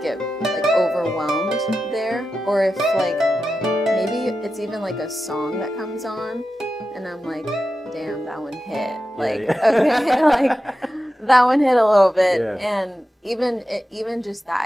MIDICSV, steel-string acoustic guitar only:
0, 0, Header, 1, 2, 480
1, 0, Start_track
1, 0, Key_signature, 0, "minor"
1, 0, Tempo, 637620
1, 793, Time_signature, 4, 2, 24, 8
1, 10930, End_track
2, 0, Start_track
2, 0, Title_t, "Steel-string acoustic guitar"
2, 0, Program_c, 0, 25
2, 0, Note_on_c, 0, 52, 60
2, 0, Note_on_c, 0, 60, 58
2, 0, Note_on_c, 0, 67, 59
2, 149, Note_on_c, 0, 72, 64
2, 283, Note_off_c, 0, 52, 0
2, 302, Note_off_c, 0, 67, 0
2, 303, Note_on_c, 0, 57, 60
2, 311, Note_on_c, 0, 67, 60
2, 756, Note_off_c, 0, 57, 0
2, 773, Note_off_c, 0, 67, 0
2, 790, Note_on_c, 0, 45, 73
2, 793, Note_off_c, 0, 72, 0
2, 796, Note_on_c, 0, 72, 73
2, 1110, Note_on_c, 0, 67, 57
2, 1239, Note_off_c, 0, 45, 0
2, 1264, Note_on_c, 0, 57, 72
2, 1584, Note_off_c, 0, 60, 0
2, 1587, Note_on_c, 0, 60, 56
2, 1717, Note_off_c, 0, 57, 0
2, 1750, Note_on_c, 0, 52, 65
2, 1753, Note_off_c, 0, 67, 0
2, 1762, Note_on_c, 0, 67, 60
2, 2071, Note_off_c, 0, 72, 0
2, 2079, Note_on_c, 0, 72, 64
2, 2200, Note_off_c, 0, 52, 0
2, 2235, Note_on_c, 0, 50, 62
2, 2543, Note_off_c, 0, 50, 0
2, 2546, Note_on_c, 0, 52, 57
2, 2701, Note_off_c, 0, 67, 0
2, 2702, Note_off_c, 0, 72, 0
2, 2715, Note_off_c, 0, 52, 0
2, 2716, Note_off_c, 0, 60, 0
2, 2718, Note_on_c, 0, 53, 75
2, 2718, Note_on_c, 0, 57, 62
2, 2724, Note_on_c, 0, 63, 58
2, 2732, Note_on_c, 0, 65, 62
2, 2736, Note_on_c, 0, 69, 66
2, 3026, Note_off_c, 0, 65, 0
2, 3035, Note_on_c, 0, 65, 56
2, 3165, Note_off_c, 0, 53, 0
2, 3195, Note_off_c, 0, 57, 0
2, 3204, Note_on_c, 0, 57, 64
2, 3510, Note_off_c, 0, 63, 0
2, 3519, Note_on_c, 0, 63, 56
2, 3649, Note_off_c, 0, 57, 0
2, 3673, Note_off_c, 0, 65, 0
2, 3679, Note_on_c, 0, 48, 68
2, 3684, Note_on_c, 0, 65, 61
2, 3978, Note_off_c, 0, 69, 0
2, 3987, Note_on_c, 0, 69, 64
2, 4126, Note_off_c, 0, 48, 0
2, 4148, Note_off_c, 0, 65, 0
2, 4153, Note_on_c, 0, 57, 59
2, 4157, Note_on_c, 0, 65, 62
2, 4604, Note_off_c, 0, 57, 0
2, 4618, Note_off_c, 0, 65, 0
2, 4623, Note_off_c, 0, 63, 0
2, 4637, Note_off_c, 0, 69, 0
2, 4643, Note_on_c, 0, 52, 77
2, 4647, Note_on_c, 0, 71, 71
2, 4970, Note_on_c, 0, 68, 49
2, 5088, Note_off_c, 0, 52, 0
2, 5119, Note_on_c, 0, 56, 71
2, 5446, Note_on_c, 0, 62, 61
2, 5566, Note_off_c, 0, 56, 0
2, 5595, Note_off_c, 0, 68, 0
2, 5598, Note_on_c, 0, 47, 70
2, 5604, Note_on_c, 0, 68, 57
2, 5906, Note_off_c, 0, 71, 0
2, 5915, Note_on_c, 0, 71, 71
2, 6046, Note_off_c, 0, 47, 0
2, 6070, Note_off_c, 0, 68, 0
2, 6076, Note_on_c, 0, 56, 69
2, 6079, Note_on_c, 0, 68, 59
2, 6525, Note_off_c, 0, 56, 0
2, 6540, Note_off_c, 0, 68, 0
2, 6541, Note_off_c, 0, 71, 0
2, 6546, Note_off_c, 0, 62, 0
2, 6563, Note_on_c, 0, 45, 72
2, 6570, Note_on_c, 0, 57, 63
2, 6574, Note_on_c, 0, 60, 67
2, 6579, Note_on_c, 0, 67, 59
2, 6587, Note_on_c, 0, 72, 72
2, 6872, Note_off_c, 0, 67, 0
2, 6881, Note_on_c, 0, 67, 56
2, 7008, Note_off_c, 0, 45, 0
2, 7026, Note_off_c, 0, 57, 0
2, 7035, Note_on_c, 0, 57, 73
2, 7343, Note_off_c, 0, 60, 0
2, 7352, Note_on_c, 0, 60, 62
2, 7484, Note_off_c, 0, 57, 0
2, 7503, Note_off_c, 0, 67, 0
2, 7506, Note_on_c, 0, 50, 71
2, 7507, Note_off_c, 0, 60, 0
2, 7510, Note_on_c, 0, 57, 66
2, 7513, Note_off_c, 0, 72, 0
2, 7516, Note_on_c, 0, 60, 62
2, 7520, Note_on_c, 0, 65, 63
2, 7526, Note_on_c, 0, 72, 67
2, 7810, Note_off_c, 0, 65, 0
2, 7819, Note_on_c, 0, 65, 58
2, 7959, Note_off_c, 0, 50, 0
2, 7990, Note_on_c, 0, 48, 66
2, 8303, Note_on_c, 0, 50, 67
2, 8308, Note_off_c, 0, 48, 0
2, 8451, Note_off_c, 0, 65, 0
2, 8454, Note_off_c, 0, 57, 0
2, 8461, Note_off_c, 0, 72, 0
2, 8468, Note_off_c, 0, 50, 0
2, 8471, Note_on_c, 0, 52, 79
2, 8477, Note_off_c, 0, 60, 0
2, 8478, Note_on_c, 0, 56, 63
2, 8484, Note_on_c, 0, 62, 70
2, 8488, Note_on_c, 0, 68, 67
2, 8495, Note_on_c, 0, 71, 75
2, 8795, Note_off_c, 0, 68, 0
2, 8803, Note_on_c, 0, 68, 54
2, 8921, Note_off_c, 0, 52, 0
2, 8946, Note_off_c, 0, 56, 0
2, 8955, Note_on_c, 0, 56, 72
2, 9274, Note_off_c, 0, 62, 0
2, 9289, Note_on_c, 0, 62, 61
2, 9402, Note_off_c, 0, 56, 0
2, 9435, Note_off_c, 0, 68, 0
2, 9441, Note_on_c, 0, 47, 67
2, 9444, Note_on_c, 0, 68, 68
2, 9751, Note_off_c, 0, 71, 0
2, 9760, Note_on_c, 0, 71, 69
2, 9885, Note_off_c, 0, 47, 0
2, 9919, Note_off_c, 0, 68, 0
2, 9920, Note_on_c, 0, 56, 67
2, 9930, Note_on_c, 0, 68, 62
2, 10364, Note_off_c, 0, 56, 0
2, 10380, Note_off_c, 0, 71, 0
2, 10382, Note_off_c, 0, 68, 0
2, 10384, Note_off_c, 0, 62, 0
2, 10930, End_track
0, 0, End_of_file